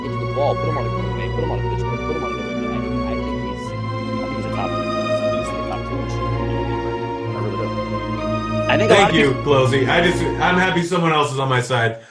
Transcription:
<<
  \new Staff \with { instrumentName = "Violin section" } { \time 4/4 \key b \dorian \tempo 4 = 67 cis'''4 b''8 ais''8 d'''4 cis'''8 b''8 | \key bes \minor c'''4 ees'''4 des'''8 c'''8 bes''4 | c'''4 ees'''4 des'''8 c'''8 bes''4 | }
  \new Staff \with { instrumentName = "Violin section" } { \time 4/4 \key b \dorian cis''4 b'8 ais'8 d''4 cis''8 b'8 | \key bes \minor c''4 ees''4 des''8 c''8 bes'4 | c''4 ees''4 des''8 c''8 bes'4 | }
  \new Staff \with { instrumentName = "Viola section" } { \time 4/4 \key b \dorian << { fis'1 | \key bes \minor f'1~ | f'2 f'2 | } \\ { fis2 a2 | c'2 des'2 | ees'2 des'2 | } >> }
  \new Staff \with { instrumentName = "Cello section" } { \clef bass \time 4/4 \key b \dorian ais,2 b,2 | \key bes \minor a,2 bes,2 | a,2 bes,2 | }
  \new Staff \with { instrumentName = "Double bass section" } { \clef bass \time 4/4 \key b \dorian ais,,2 b,,2 | \key bes \minor a,,2 bes,,2 | a,,2 bes,,2 | }
>>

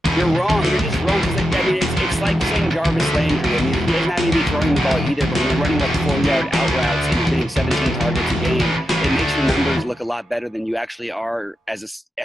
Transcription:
<<
  \new Staff \with { instrumentName = "Distorted electric guitar" } { \clef bass \time 4/4 \key c \lydian \tempo 4 = 102 <e, b,>16 <e, b,>16 r16 <e, b,>16 <d a>16 <e, b,>16 <e, b,>16 <e, b,>16 <e, b,>16 <e, b,>16 <a, e>16 r16 <e, b,>16 <ais, f>16 <e, b,>16 <e, b,>16 | <e, b,>16 <e, b,>16 r16 <e, b,>16 <d a>16 <e, b,>16 <e, b,>16 <e, b,>16 <e, b,>16 <e, b,>16 <a, e>16 r16 <e, b,>16 <ais, f>16 <e, b,>16 <e, b,>16 | <e, b,>16 <e, b,>16 r16 <e, b,>16 <d a>16 <e, b,>16 <e, b,>16 <e, b,>16 <e, b,>16 <e, b,>16 <a, e>16 r16 <a, e>16 <e, b,>16 <d a d'>8 | <e, b,>16 <e, b,>16 r16 <e, b,>16 <d a>16 <e, b,>16 <e, b,>16 <e, b,>16 <e, b,>16 <e, b,>16 <a, e>16 r16 <a, e>16 <e, b,>16 <d a d'>8 |
<e, b, e>8 r2. r8 | }
  \new Staff \with { instrumentName = "Picked electric bass" } { \clef bass \time 4/4 \key c \lydian e,,16 e,,16 r16 e,,16 d,16 e,,16 e,,16 e,,16 e,,16 e,,16 a,,16 r16 e,,16 ais,,16 e,,16 e,,16 | e,,16 e,,16 r16 e,,16 d,16 e,,16 e,,16 e,,16 e,,16 e,,16 a,,16 r16 e,,16 ais,,16 e,,16 e,,16 | e,,16 e,,16 r16 e,,16 d,16 e,,16 e,,16 e,,16 e,,16 e,,16 a,,16 r16 a,,16 e,,16 d,8 | e,,16 e,,16 r16 e,,16 d,16 e,,16 e,,16 e,,16 e,,16 e,,16 a,,16 r16 a,,16 e,,16 d,8 |
e,,8 r2. r8 | }
  \new DrumStaff \with { instrumentName = "Drums" } \drummode { \time 4/4 <cymc bd>16 bd8 bd16 <cymc sn>16 bd16 bd16 bd16 <cymc bd>16 bd16 bd8 <cymc sn>16 bd16 bd16 bd16 | <cymc bd>16 bd8 bd16 <cymc sn>16 bd16 bd16 bd16 <cymc bd>16 bd16 bd8 <cymc sn>16 bd16 bd16 bd16 | <cymc bd>16 bd8 bd16 <cymc sn>16 bd16 bd16 bd16 <cymc bd>16 bd16 bd8 <cymc sn>16 bd16 bd8 | <cymc bd>16 bd8 bd16 <cymc sn>16 bd16 bd16 bd16 <cymc bd>16 bd16 bd8 <cymc sn>16 bd16 bd8 |
<bd sn>4 r4 r4 r4 | }
>>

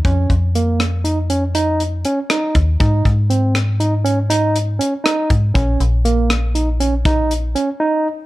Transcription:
<<
  \new Staff \with { instrumentName = "Tine electric piano" } { \time 11/8 \key aes \major \tempo 4 = 120 des'4 bes4 ees'8 des'8 ees'4 des'8 ees'4 | ees'4 c'4 ees'8 des'8 ees'4 des'8 ees'4 | des'4 bes4 ees'8 des'8 ees'4 des'8 ees'4 | }
  \new Staff \with { instrumentName = "FM bass" } { \clef bass \time 11/8 \key aes \major f,8 f,1 r8 ees,8 | aes,8 aes,1 r8 aes,8 | bes,,8 bes,,1 r4 | }
  \new DrumStaff \with { instrumentName = "Drums" } \drummode { \time 11/8 <hh bd>8 <hh bd>8 hh8 <hh ss>8 hh8 hh8 hh8 hh8 hh8 <hh ss>8 <hh bd>8 | <hh bd>8 <hh bd>8 hh8 <hh ss>8 hh8 hh8 hh8 hh8 hh8 <hh ss>8 <hh bd>8 | <hh bd>8 hh8 hh8 <hh ss>8 hh8 hh8 <hh bd>8 hh8 hh8 r4 | }
>>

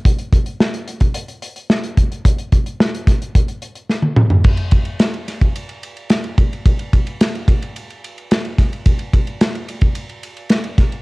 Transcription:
\new DrumStaff \with { instrumentName = "Drums" } \drummode { \time 4/4 \tempo 4 = 109 <hh bd>16 hh16 <hh bd>16 hh16 sn16 hh16 hh16 <hh bd>16 hh16 hh16 hh16 hh16 sn16 hh16 <hh bd>16 hh16 | <hh bd>16 hh16 <hh bd>16 hh16 sn16 hh16 <hh bd sn>16 hh16 <hh bd>16 hh16 hh16 hh16 sn16 tommh16 toml16 tomfh16 | <cymc bd>16 cymr16 <bd cymr>16 cymr16 <cymr sn>16 cymr16 <cymr sn>16 <bd cymr>16 cymr16 cymr16 cymr16 cymr16 <cymr sn>16 cymr16 <bd cymr>16 cymr16 | <bd cymr>16 cymr16 <bd cymr>16 cymr16 <cymr sn>16 cymr16 <bd cymr>16 cymr16 cymr16 cymr16 cymr16 cymr16 <cymr sn>16 cymr16 <bd cymr sn>16 cymr16 |
<bd cymr>16 cymr16 <bd cymr>16 cymr16 <cymr sn>16 cymr16 cymr16 <bd cymr>16 cymr16 cymr16 cymr16 cymr16 <cymr sn>16 cymr16 <bd cymr sn>16 cymr16 | }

